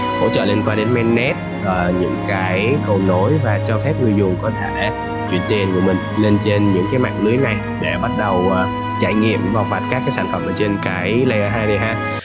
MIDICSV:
0, 0, Header, 1, 11, 480
1, 0, Start_track
1, 0, Key_signature, 5, "minor"
1, 0, Tempo, 839161
1, 619, Time_signature, 4, 2, 24, 8
1, 3974, Tempo, 858369
1, 6908, End_track
2, 0, Start_track
2, 0, Title_t, "Violin section"
2, 0, Program_c, 0, 48
2, 0, Note_on_c, 0, 83, 113
2, 381, Note_off_c, 0, 83, 0
2, 387, Note_on_c, 0, 76, 90
2, 615, Note_on_c, 0, 77, 78
2, 617, Note_off_c, 0, 76, 0
2, 1089, Note_off_c, 0, 77, 0
2, 1102, Note_on_c, 0, 77, 81
2, 1797, Note_off_c, 0, 77, 0
2, 2538, Note_on_c, 0, 82, 93
2, 2996, Note_off_c, 0, 82, 0
2, 3022, Note_on_c, 0, 85, 94
2, 3139, Note_off_c, 0, 85, 0
2, 3154, Note_on_c, 0, 83, 87
2, 3266, Note_off_c, 0, 83, 0
2, 3272, Note_on_c, 0, 85, 90
2, 3499, Note_off_c, 0, 85, 0
2, 3511, Note_on_c, 0, 83, 81
2, 4221, Note_on_c, 0, 80, 82
2, 4223, Note_off_c, 0, 83, 0
2, 4339, Note_off_c, 0, 80, 0
2, 4346, Note_on_c, 0, 82, 81
2, 4460, Note_on_c, 0, 83, 93
2, 4462, Note_off_c, 0, 82, 0
2, 5165, Note_off_c, 0, 83, 0
2, 5185, Note_on_c, 0, 85, 86
2, 5301, Note_off_c, 0, 85, 0
2, 5305, Note_on_c, 0, 82, 79
2, 5421, Note_off_c, 0, 82, 0
2, 5423, Note_on_c, 0, 83, 92
2, 5896, Note_on_c, 0, 76, 76
2, 5900, Note_off_c, 0, 83, 0
2, 6368, Note_off_c, 0, 76, 0
2, 6376, Note_on_c, 0, 80, 95
2, 6908, Note_off_c, 0, 80, 0
2, 6908, End_track
3, 0, Start_track
3, 0, Title_t, "Oboe"
3, 0, Program_c, 1, 68
3, 0, Note_on_c, 1, 71, 94
3, 374, Note_on_c, 1, 64, 73
3, 383, Note_off_c, 1, 71, 0
3, 614, Note_off_c, 1, 64, 0
3, 618, Note_on_c, 1, 65, 65
3, 1081, Note_off_c, 1, 65, 0
3, 1095, Note_on_c, 1, 65, 75
3, 1793, Note_off_c, 1, 65, 0
3, 2536, Note_on_c, 1, 70, 86
3, 3017, Note_on_c, 1, 73, 80
3, 3026, Note_off_c, 1, 70, 0
3, 3141, Note_on_c, 1, 71, 75
3, 3150, Note_off_c, 1, 73, 0
3, 3268, Note_on_c, 1, 73, 72
3, 3276, Note_off_c, 1, 71, 0
3, 3498, Note_on_c, 1, 71, 74
3, 3506, Note_off_c, 1, 73, 0
3, 4216, Note_on_c, 1, 68, 74
3, 4224, Note_off_c, 1, 71, 0
3, 4332, Note_off_c, 1, 68, 0
3, 4336, Note_on_c, 1, 70, 64
3, 4460, Note_on_c, 1, 71, 86
3, 4469, Note_off_c, 1, 70, 0
3, 5188, Note_on_c, 1, 73, 69
3, 5196, Note_off_c, 1, 71, 0
3, 5302, Note_off_c, 1, 73, 0
3, 5305, Note_on_c, 1, 70, 71
3, 5429, Note_on_c, 1, 71, 85
3, 5437, Note_off_c, 1, 70, 0
3, 5894, Note_on_c, 1, 64, 69
3, 5903, Note_off_c, 1, 71, 0
3, 6222, Note_off_c, 1, 64, 0
3, 6382, Note_on_c, 1, 68, 81
3, 6908, Note_off_c, 1, 68, 0
3, 6908, End_track
4, 0, Start_track
4, 0, Title_t, "Violin section"
4, 0, Program_c, 2, 48
4, 0, Note_on_c, 2, 61, 68
4, 0, Note_on_c, 2, 63, 76
4, 596, Note_off_c, 2, 63, 0
4, 618, Note_off_c, 2, 61, 0
4, 624, Note_on_c, 2, 63, 70
4, 626, Note_on_c, 2, 61, 68
4, 2515, Note_off_c, 2, 63, 0
4, 2516, Note_off_c, 2, 61, 0
4, 2533, Note_on_c, 2, 63, 67
4, 2541, Note_on_c, 2, 58, 67
4, 4434, Note_off_c, 2, 63, 0
4, 4438, Note_off_c, 2, 58, 0
4, 4459, Note_on_c, 2, 59, 68
4, 4459, Note_on_c, 2, 64, 64
4, 6356, Note_off_c, 2, 64, 0
4, 6379, Note_off_c, 2, 59, 0
4, 6386, Note_on_c, 2, 63, 57
4, 6389, Note_on_c, 2, 61, 63
4, 6908, Note_off_c, 2, 61, 0
4, 6908, Note_off_c, 2, 63, 0
4, 6908, End_track
5, 0, Start_track
5, 0, Title_t, "Felt piano"
5, 0, Program_c, 3, 0
5, 0, Control_c, 3, 64, 127
5, 0, Note_on_c, 3, 44, 61
5, 0, Note_on_c, 3, 51, 49
5, 0, Note_on_c, 3, 61, 50
5, 0, Note_on_c, 3, 63, 57
5, 0, Note_on_c, 3, 66, 54
5, 25, Note_off_c, 3, 63, 0
5, 25, Note_on_c, 3, 63, 48
5, 95, Note_off_c, 3, 51, 0
5, 142, Note_off_c, 3, 66, 0
5, 142, Note_on_c, 3, 66, 56
5, 215, Note_off_c, 3, 63, 0
5, 262, Note_on_c, 3, 63, 52
5, 334, Note_off_c, 3, 66, 0
5, 383, Note_off_c, 3, 61, 0
5, 383, Note_on_c, 3, 61, 53
5, 454, Note_off_c, 3, 63, 0
5, 512, Note_on_c, 3, 51, 47
5, 573, Note_off_c, 3, 61, 0
5, 596, Note_off_c, 3, 44, 0
5, 625, Note_off_c, 3, 51, 0
5, 625, Note_on_c, 3, 44, 62
5, 629, Control_c, 3, 64, 0
5, 711, Control_c, 3, 64, 127
5, 749, Note_on_c, 3, 51, 51
5, 869, Note_on_c, 3, 61, 52
5, 931, Note_off_c, 3, 51, 0
5, 983, Note_on_c, 3, 63, 48
5, 1051, Note_off_c, 3, 61, 0
5, 1107, Note_on_c, 3, 68, 57
5, 1168, Note_off_c, 3, 63, 0
5, 1229, Note_on_c, 3, 63, 54
5, 1290, Note_off_c, 3, 68, 0
5, 1344, Note_on_c, 3, 61, 50
5, 1411, Note_off_c, 3, 63, 0
5, 1465, Note_on_c, 3, 51, 45
5, 1528, Note_off_c, 3, 61, 0
5, 1548, Note_off_c, 3, 44, 0
5, 1582, Note_on_c, 3, 44, 58
5, 1647, Note_off_c, 3, 51, 0
5, 1696, Note_on_c, 3, 61, 47
5, 1823, Note_on_c, 3, 51, 47
5, 1881, Note_off_c, 3, 61, 0
5, 1939, Note_on_c, 3, 63, 46
5, 2005, Note_off_c, 3, 51, 0
5, 2058, Note_on_c, 3, 68, 53
5, 2124, Note_off_c, 3, 63, 0
5, 2185, Note_on_c, 3, 63, 51
5, 2246, Note_off_c, 3, 68, 0
5, 2304, Note_on_c, 3, 61, 47
5, 2372, Note_off_c, 3, 63, 0
5, 2421, Note_on_c, 3, 51, 51
5, 2494, Note_off_c, 3, 61, 0
5, 2519, Note_off_c, 3, 44, 0
5, 2540, Note_off_c, 3, 51, 0
5, 2546, Control_c, 3, 64, 0
5, 2546, Note_on_c, 3, 44, 66
5, 2638, Control_c, 3, 64, 127
5, 2669, Note_on_c, 3, 51, 48
5, 2787, Note_on_c, 3, 58, 50
5, 2856, Note_off_c, 3, 51, 0
5, 2909, Note_on_c, 3, 63, 46
5, 2974, Note_off_c, 3, 58, 0
5, 3023, Note_on_c, 3, 68, 50
5, 3095, Note_off_c, 3, 63, 0
5, 3146, Note_on_c, 3, 63, 54
5, 3212, Note_off_c, 3, 68, 0
5, 3261, Note_on_c, 3, 58, 47
5, 3334, Note_off_c, 3, 63, 0
5, 3376, Note_on_c, 3, 51, 46
5, 3451, Note_off_c, 3, 58, 0
5, 3479, Note_off_c, 3, 44, 0
5, 3493, Note_on_c, 3, 44, 53
5, 3567, Note_off_c, 3, 51, 0
5, 3605, Note_on_c, 3, 46, 49
5, 3721, Note_on_c, 3, 51, 45
5, 3801, Note_off_c, 3, 46, 0
5, 3845, Note_on_c, 3, 63, 46
5, 3921, Note_off_c, 3, 51, 0
5, 3955, Note_on_c, 3, 68, 53
5, 4043, Note_off_c, 3, 63, 0
5, 4077, Note_on_c, 3, 63, 49
5, 4157, Note_off_c, 3, 68, 0
5, 4197, Note_on_c, 3, 58, 52
5, 4279, Note_off_c, 3, 63, 0
5, 4324, Note_on_c, 3, 51, 42
5, 4400, Note_off_c, 3, 58, 0
5, 4433, Note_off_c, 3, 44, 0
5, 4446, Note_on_c, 3, 44, 63
5, 4451, Note_off_c, 3, 51, 0
5, 4467, Control_c, 3, 64, 0
5, 4542, Control_c, 3, 64, 127
5, 4568, Note_on_c, 3, 56, 49
5, 4687, Note_on_c, 3, 59, 51
5, 4766, Note_off_c, 3, 56, 0
5, 4805, Note_on_c, 3, 64, 44
5, 4886, Note_off_c, 3, 59, 0
5, 4933, Note_on_c, 3, 71, 48
5, 5004, Note_off_c, 3, 64, 0
5, 5056, Note_on_c, 3, 64, 46
5, 5128, Note_off_c, 3, 71, 0
5, 5175, Note_on_c, 3, 59, 45
5, 5249, Note_off_c, 3, 64, 0
5, 5295, Note_on_c, 3, 56, 44
5, 5367, Note_off_c, 3, 59, 0
5, 5389, Note_off_c, 3, 44, 0
5, 5411, Note_on_c, 3, 44, 50
5, 5487, Note_off_c, 3, 56, 0
5, 5531, Note_on_c, 3, 59, 44
5, 5642, Note_on_c, 3, 56, 45
5, 5726, Note_off_c, 3, 59, 0
5, 5766, Note_on_c, 3, 64, 44
5, 5841, Note_off_c, 3, 56, 0
5, 5889, Note_on_c, 3, 71, 51
5, 5964, Note_off_c, 3, 64, 0
5, 6005, Note_on_c, 3, 64, 43
5, 6085, Note_off_c, 3, 71, 0
5, 6129, Note_on_c, 3, 59, 45
5, 6203, Note_off_c, 3, 64, 0
5, 6244, Note_on_c, 3, 56, 43
5, 6326, Note_off_c, 3, 59, 0
5, 6353, Note_off_c, 3, 44, 0
5, 6371, Note_off_c, 3, 56, 0
5, 6371, Note_on_c, 3, 44, 57
5, 6389, Control_c, 3, 64, 0
5, 6474, Control_c, 3, 64, 127
5, 6491, Note_on_c, 3, 51, 39
5, 6611, Note_on_c, 3, 61, 41
5, 6686, Note_off_c, 3, 51, 0
5, 6737, Note_on_c, 3, 63, 39
5, 6805, Note_off_c, 3, 61, 0
5, 6853, Note_on_c, 3, 71, 46
5, 6908, Note_off_c, 3, 44, 0
5, 6908, Note_off_c, 3, 63, 0
5, 6908, Note_off_c, 3, 71, 0
5, 6908, End_track
6, 0, Start_track
6, 0, Title_t, "Harp"
6, 0, Program_c, 4, 46
6, 0, Note_on_c, 4, 44, 57
6, 0, Note_on_c, 4, 49, 53
6, 0, Note_on_c, 4, 54, 55
6, 0, Note_on_c, 4, 59, 61
6, 0, Note_on_c, 4, 61, 60
6, 0, Note_on_c, 4, 66, 53
6, 264, Note_off_c, 4, 59, 0
6, 301, Note_off_c, 4, 66, 0
6, 308, Note_on_c, 4, 66, 57
6, 466, Note_on_c, 4, 63, 49
6, 617, Note_off_c, 4, 44, 0
6, 624, Note_on_c, 4, 44, 64
6, 641, Note_off_c, 4, 49, 0
6, 641, Note_off_c, 4, 54, 0
6, 642, Note_off_c, 4, 66, 0
6, 783, Note_on_c, 4, 51, 53
6, 929, Note_off_c, 4, 61, 0
6, 936, Note_on_c, 4, 61, 47
6, 1088, Note_off_c, 4, 63, 0
6, 1095, Note_on_c, 4, 63, 50
6, 1255, Note_on_c, 4, 68, 51
6, 1404, Note_off_c, 4, 63, 0
6, 1411, Note_on_c, 4, 63, 55
6, 1565, Note_off_c, 4, 44, 0
6, 1572, Note_on_c, 4, 44, 56
6, 1724, Note_off_c, 4, 51, 0
6, 1731, Note_on_c, 4, 51, 50
6, 1890, Note_off_c, 4, 61, 0
6, 1897, Note_on_c, 4, 61, 58
6, 2046, Note_off_c, 4, 63, 0
6, 2053, Note_on_c, 4, 63, 61
6, 2209, Note_off_c, 4, 68, 0
6, 2216, Note_on_c, 4, 68, 56
6, 2373, Note_off_c, 4, 63, 0
6, 2380, Note_on_c, 4, 63, 52
6, 2536, Note_off_c, 4, 44, 0
6, 2543, Note_on_c, 4, 44, 66
6, 2557, Note_off_c, 4, 51, 0
6, 2561, Note_off_c, 4, 61, 0
6, 2706, Note_on_c, 4, 51, 51
6, 2866, Note_on_c, 4, 56, 52
6, 3017, Note_off_c, 4, 63, 0
6, 3024, Note_on_c, 4, 63, 50
6, 3176, Note_off_c, 4, 68, 0
6, 3183, Note_on_c, 4, 68, 51
6, 3335, Note_off_c, 4, 63, 0
6, 3341, Note_on_c, 4, 63, 52
6, 3493, Note_off_c, 4, 44, 0
6, 3500, Note_on_c, 4, 44, 55
6, 3654, Note_off_c, 4, 51, 0
6, 3661, Note_on_c, 4, 51, 50
6, 3972, Note_off_c, 4, 63, 0
6, 3979, Note_on_c, 4, 63, 55
6, 4132, Note_off_c, 4, 68, 0
6, 4139, Note_on_c, 4, 68, 52
6, 4292, Note_off_c, 4, 63, 0
6, 4299, Note_on_c, 4, 63, 47
6, 4452, Note_off_c, 4, 44, 0
6, 4459, Note_on_c, 4, 44, 63
6, 4478, Note_off_c, 4, 63, 0
6, 4479, Note_off_c, 4, 51, 0
6, 4481, Note_off_c, 4, 56, 0
6, 4617, Note_on_c, 4, 56, 49
6, 4773, Note_on_c, 4, 59, 49
6, 4935, Note_on_c, 4, 64, 51
6, 5248, Note_off_c, 4, 64, 0
6, 5254, Note_on_c, 4, 64, 48
6, 5409, Note_off_c, 4, 44, 0
6, 5415, Note_on_c, 4, 44, 54
6, 5570, Note_off_c, 4, 56, 0
6, 5577, Note_on_c, 4, 56, 48
6, 5732, Note_off_c, 4, 59, 0
6, 5739, Note_on_c, 4, 59, 47
6, 5894, Note_off_c, 4, 64, 0
6, 5901, Note_on_c, 4, 64, 50
6, 6211, Note_off_c, 4, 64, 0
6, 6217, Note_on_c, 4, 64, 43
6, 6320, Note_off_c, 4, 68, 0
6, 6376, Note_off_c, 4, 44, 0
6, 6382, Note_on_c, 4, 44, 57
6, 6397, Note_off_c, 4, 56, 0
6, 6397, Note_off_c, 4, 64, 0
6, 6543, Note_on_c, 4, 51, 47
6, 6704, Note_on_c, 4, 61, 42
6, 6863, Note_on_c, 4, 63, 43
6, 6908, Note_off_c, 4, 44, 0
6, 6908, Note_off_c, 4, 51, 0
6, 6908, Note_off_c, 4, 59, 0
6, 6908, Note_off_c, 4, 61, 0
6, 6908, Note_off_c, 4, 63, 0
6, 6908, End_track
7, 0, Start_track
7, 0, Title_t, "French horn section"
7, 0, Program_c, 5, 60
7, 0, Note_on_c, 5, 59, 84
7, 382, Note_off_c, 5, 59, 0
7, 392, Note_on_c, 5, 52, 73
7, 622, Note_on_c, 5, 53, 68
7, 625, Note_off_c, 5, 52, 0
7, 1083, Note_off_c, 5, 53, 0
7, 1110, Note_on_c, 5, 53, 70
7, 1801, Note_off_c, 5, 53, 0
7, 2535, Note_on_c, 5, 58, 80
7, 2994, Note_off_c, 5, 58, 0
7, 3016, Note_on_c, 5, 61, 83
7, 3122, Note_on_c, 5, 59, 71
7, 3137, Note_off_c, 5, 61, 0
7, 3250, Note_off_c, 5, 59, 0
7, 3250, Note_on_c, 5, 61, 84
7, 3490, Note_on_c, 5, 56, 70
7, 3493, Note_off_c, 5, 61, 0
7, 4212, Note_off_c, 5, 56, 0
7, 4219, Note_on_c, 5, 56, 74
7, 4330, Note_on_c, 5, 58, 74
7, 4338, Note_off_c, 5, 56, 0
7, 4446, Note_on_c, 5, 59, 84
7, 4454, Note_off_c, 5, 58, 0
7, 5165, Note_on_c, 5, 61, 76
7, 5173, Note_off_c, 5, 59, 0
7, 5288, Note_off_c, 5, 61, 0
7, 5288, Note_on_c, 5, 58, 67
7, 5412, Note_off_c, 5, 58, 0
7, 5425, Note_on_c, 5, 59, 74
7, 5891, Note_off_c, 5, 59, 0
7, 5906, Note_on_c, 5, 52, 70
7, 6381, Note_on_c, 5, 56, 72
7, 6382, Note_off_c, 5, 52, 0
7, 6908, Note_off_c, 5, 56, 0
7, 6908, End_track
8, 0, Start_track
8, 0, Title_t, "Viola section"
8, 0, Program_c, 6, 48
8, 0, Note_on_c, 6, 54, 68
8, 0, Note_on_c, 6, 59, 70
8, 597, Note_off_c, 6, 54, 0
8, 598, Note_off_c, 6, 59, 0
8, 626, Note_on_c, 6, 56, 62
8, 627, Note_off_c, 6, 56, 0
8, 627, Note_on_c, 6, 56, 70
8, 2516, Note_off_c, 6, 56, 0
8, 2540, Note_on_c, 6, 56, 54
8, 2541, Note_off_c, 6, 56, 0
8, 2541, Note_on_c, 6, 56, 69
8, 4438, Note_off_c, 6, 56, 0
8, 4461, Note_on_c, 6, 56, 55
8, 4464, Note_off_c, 6, 56, 0
8, 4464, Note_on_c, 6, 56, 67
8, 6359, Note_off_c, 6, 56, 0
8, 6386, Note_on_c, 6, 54, 56
8, 6386, Note_on_c, 6, 59, 61
8, 6908, Note_off_c, 6, 54, 0
8, 6908, Note_off_c, 6, 59, 0
8, 6908, End_track
9, 0, Start_track
9, 0, Title_t, "Cello section"
9, 0, Program_c, 7, 48
9, 0, Note_on_c, 7, 44, 74
9, 598, Note_off_c, 7, 44, 0
9, 622, Note_on_c, 7, 44, 70
9, 2514, Note_off_c, 7, 44, 0
9, 2537, Note_on_c, 7, 44, 68
9, 4436, Note_off_c, 7, 44, 0
9, 4461, Note_on_c, 7, 44, 65
9, 6357, Note_off_c, 7, 44, 0
9, 6384, Note_on_c, 7, 44, 57
9, 6908, Note_off_c, 7, 44, 0
9, 6908, End_track
10, 0, Start_track
10, 0, Title_t, "Timpani"
10, 0, Program_c, 8, 47
10, 2541, Note_on_c, 8, 44, 75
10, 3237, Note_off_c, 8, 44, 0
10, 6908, End_track
11, 0, Start_track
11, 0, Title_t, "Double bass section"
11, 0, Program_c, 10, 48
11, 0, Note_on_c, 10, 32, 82
11, 596, Note_off_c, 10, 32, 0
11, 627, Note_on_c, 10, 32, 84
11, 2516, Note_off_c, 10, 32, 0
11, 2540, Note_on_c, 10, 32, 81
11, 4437, Note_off_c, 10, 32, 0
11, 4457, Note_on_c, 10, 32, 73
11, 6355, Note_off_c, 10, 32, 0
11, 6382, Note_on_c, 10, 32, 64
11, 6908, Note_off_c, 10, 32, 0
11, 6908, End_track
0, 0, End_of_file